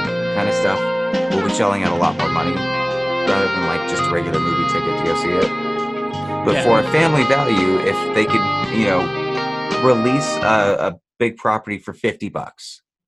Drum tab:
HH |x-x-x-------|x-x-x-x-x-x-|x-x-x-x-x-x-|x-x-x-x-x-x-|
SD |------ooo-oo|------r-----|------r-----|------r-----|
BD |o-----------|o-----------|o-----------|o-----------|

HH |x-x-x-x-x-x-|
SD |------r-----|
BD |o---------o-|